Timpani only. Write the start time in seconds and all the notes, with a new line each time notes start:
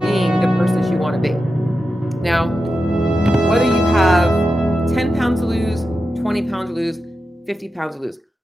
0.01 B2
0.11 B2
0.21 B2
0.31 B2
0.41 B2
0.50 B2
0.60 B2
0.70 B2
0.80 B2
0.90 B2
1.01 B2
1.12 B2
1.22 B2
1.34 B2
1.44 B2
1.55 B2
1.66 B2
1.78 B2
1.89 B2
2.02 B2
2.21 E2
2.29 E2
2.36 E2
2.43 E2
2.49 E2
2.56 E2
2.64 E2
2.71 E2
2.78 E2
2.86 E2
2.92 E2
3.00 E2
3.07 E2
3.15 E2
3.22 E2
3.29 E2
3.37 E2
3.44 E2
3.51 E2
3.59 E2
3.66 E2
3.73 E2
3.80 E2
3.87 E2
3.95 E2
4.02 E2
4.09 E2
4.16 E2
4.24 E2
4.31 E2
4.39 E2
4.46 E2
4.53 E2
4.60 E2
4.67 E2
4.74 E2
4.81 E2
4.88 E2
4.95 E2
5.02 E2
5.09 E2
5.16 E2
5.24 E2
5.31 E2
5.39 E2
5.46 E2
5.54 E2
5.61 E2
5.69 E2
5.77 E2
5.84 E2
5.92 E2